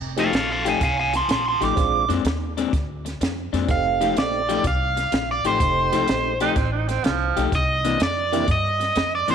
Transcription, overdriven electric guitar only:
0.19 0.34 A4 medium
0.19 0.34 F5 medium
0.35 0.49 A4 medium
0.35 0.50 F5 medium
0.52 0.65 A4 medium
0.52 0.66 F5 medium
0.68 0.82 F5 medium
0.68 0.83 G#5 medium
0.83 0.97 F5 medium
0.83 0.98 G#5 medium
0.99 1.13 F5 medium
0.99 1.14 G#5 medium
1.16 1.29 A5 medium
1.16 1.30 C6 medium
1.31 1.45 A5 medium
1.31 1.46 C6 medium
1.48 1.61 A5 medium
1.48 1.62 C6 medium
1.64 2.09 D6 medium
3.71 4.16 F5 medium
4.18 4.64 D5 medium
4.67 5.28 F5 medium
5.31 5.45 D5 medium
5.47 6.39 C5 medium
7.55 8.00 D#5 medium
8.03 8.48 D5 medium
8.51 9.12 D#5 medium
9.15 9.29 D5 medium
9.31 9.34 C5 medium

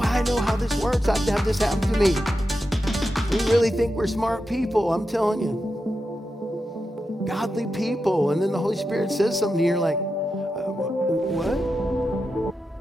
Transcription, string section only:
3.62 10.74 D3 medium
3.62 7.16 F3 medium
3.62 7.16 A3 medium
3.62 7.16 F4 medium
3.62 7.16 A4 medium
7.20 12.51 G3 medium
7.20 10.75 B3 medium
7.20 10.75 G4 medium
7.20 8.97 B4 medium
8.99 12.51 A4 medium
10.78 12.51 C3 medium
10.78 12.51 A3 medium
10.78 12.51 E4 medium

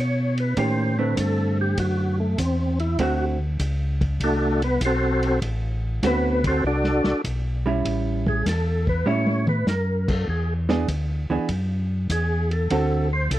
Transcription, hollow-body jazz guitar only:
0.57 0.94 D#3 medium
0.57 0.94 A#3 medium
0.57 0.94 C#4 medium
0.57 0.94 G4 medium
0.99 2.27 D3 medium
0.99 2.27 A3 medium
0.99 2.28 C4 medium
2.99 3.36 D3 medium
2.99 3.37 A3 medium
2.99 3.37 C4 medium
2.99 3.37 F#4 medium
6.03 6.40 D3 medium
6.03 6.40 A3 medium
6.03 6.40 C4 medium
6.03 6.40 F#4 medium
7.66 8.42 G3 medium
7.66 8.42 C#4 medium
7.66 8.42 E4 medium
9.06 9.43 G3 medium
9.06 9.44 C#4 medium
9.06 9.44 E4 medium
10.69 10.86 E3 medium
10.69 10.86 B3 medium
10.69 10.87 D4 medium
10.69 10.87 G#4 medium
11.30 11.47 E3 medium
11.30 11.47 B3 medium
11.30 11.48 D4 medium
11.30 11.48 G#4 medium
12.71 13.08 D3 medium
12.71 13.08 C4 medium
12.71 13.08 F#4 medium
12.71 13.09 A4 medium

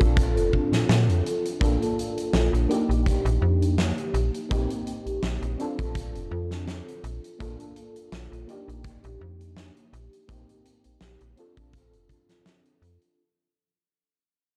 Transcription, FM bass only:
0.01 0.38 A#1 medium
0.36 0.50 F1 loud
0.72 0.86 A#2 soft
0.89 1.10 A#2 medium
1.08 1.22 F2 medium
1.61 1.77 A#1 loud
2.34 2.50 A#1 medium
2.53 2.67 A#1 medium
2.89 3.19 A#1 medium
3.25 3.39 A#1 loud
3.42 3.92 F2 medium
4.14 4.30 A#1 loud
4.51 4.67 A#1 medium
5.06 5.19 A#1 soft
5.23 5.39 A#1 medium
5.42 5.56 A#1 medium
5.79 6.16 A#1 medium
6.15 6.28 F1 loud
6.31 6.82 F2 medium
7.04 7.20 A#1 loud
7.41 7.56 A#1 medium
8.12 8.28 A#1 medium
8.32 8.45 A#1 medium
8.68 8.97 A#1 medium
9.04 9.18 A#1 loud
9.21 9.71 F2 medium
9.93 10.09 A#1 loud
10.29 10.45 A#1 medium
10.85 10.98 A#1 soft
11.01 11.17 A#1 medium
11.21 11.35 A#1 medium
11.57 11.94 A#1 medium
11.93 12.07 F1 loud
12.82 12.98 F2 medium

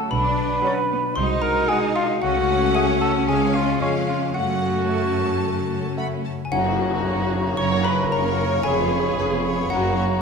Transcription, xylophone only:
0.11 1.12 B5 medium
1.16 1.40 C6 medium
1.42 1.67 A#5 medium
1.69 1.93 G#5 medium
1.96 2.20 F5 medium
2.22 2.71 F#5 medium
2.75 2.99 G#5 medium
3.01 3.26 A5 medium
3.29 3.53 G#5 medium
3.54 3.79 F5 medium
3.81 4.06 C#5 medium
4.07 4.33 F5 medium
4.34 5.93 F#5 medium
6.45 6.52 G#5 medium
6.52 7.54 F#5 loud
7.57 7.82 C#6 medium
7.85 8.09 B5 medium
8.12 8.61 A#5 medium
8.63 9.66 G#5 loud
9.70 10.20 F#5 medium

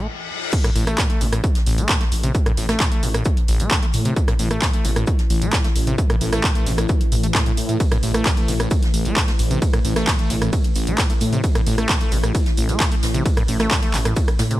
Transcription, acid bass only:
0.64 0.71 A2 loud
0.76 0.85 A2 medium
0.87 1.00 A3 loud
0.98 1.08 A2 medium
1.10 1.23 A3 medium
1.21 1.27 A2 medium
1.33 1.42 A2 medium
1.66 1.79 A1 medium
1.78 1.91 A3 loud
1.89 1.99 A2 medium
2.01 2.04 A3 medium
2.23 2.33 C3 loud
2.46 2.52 A2 loud
2.57 2.67 A2 medium
2.69 2.82 A3 loud
2.80 2.90 A2 medium
2.92 3.04 A3 medium
3.03 3.09 A2 medium
3.14 3.24 A2 medium
3.48 3.61 A1 medium
3.60 3.73 A3 loud
3.71 3.81 A2 medium
3.83 3.86 A3 medium
4.05 4.15 C3 loud
4.28 4.34 A2 loud
4.39 4.49 A2 medium
4.51 4.63 A3 loud
4.62 4.71 A2 medium
4.74 4.86 A3 medium
4.85 4.91 A2 medium
4.96 5.05 A2 medium
5.30 5.43 A1 medium
5.42 5.54 A3 loud
5.53 5.62 A2 medium
5.64 5.68 A3 medium
5.87 5.96 C3 loud
6.10 6.16 A2 loud
6.21 6.31 A2 medium
6.33 6.45 A3 loud
6.44 6.53 A2 medium
6.55 6.68 A3 medium
6.66 6.73 A2 medium
6.78 6.87 A2 medium
7.12 7.16 A2 medium
7.24 7.27 A3 medium
7.35 7.44 A2 loud
7.46 7.52 A2 loud
7.69 7.78 A2 medium
7.92 7.98 A2 loud
8.03 8.12 A2 medium
8.14 8.27 A3 loud
8.26 8.35 A2 medium
8.37 8.50 A3 medium
8.48 8.55 A2 medium
8.60 8.69 A2 medium
8.94 9.07 A1 medium
9.05 9.18 A3 loud
9.17 9.26 A2 medium
9.28 9.32 A3 medium
9.51 9.60 C3 loud
9.73 9.80 A2 loud
9.85 9.94 A2 medium
9.96 10.09 A3 loud
10.07 10.17 A2 medium
10.19 10.32 A3 medium
10.30 10.36 A2 medium
10.42 10.51 A2 medium
10.76 10.89 A1 medium
10.87 11.00 A3 loud
10.98 11.08 A2 medium
11.10 11.14 A3 medium
11.33 11.42 C3 loud
11.55 11.61 A2 loud
11.66 11.76 A2 medium
11.78 11.91 A3 loud
11.89 11.99 A2 medium
12.01 12.13 A3 medium
12.12 12.18 A2 medium
12.24 12.33 A2 medium
12.57 12.70 A1 medium
12.69 12.82 A3 loud
12.80 12.90 A2 medium
12.92 12.95 A3 medium
13.14 13.24 C3 loud
13.37 13.43 A2 loud
13.48 13.58 A2 medium
13.60 13.73 A3 loud
13.71 13.81 A2 medium
13.83 13.95 A3 medium
13.94 14.00 A2 medium
14.05 14.14 A2 medium
14.39 14.43 A2 medium
14.51 14.60 C3 medium

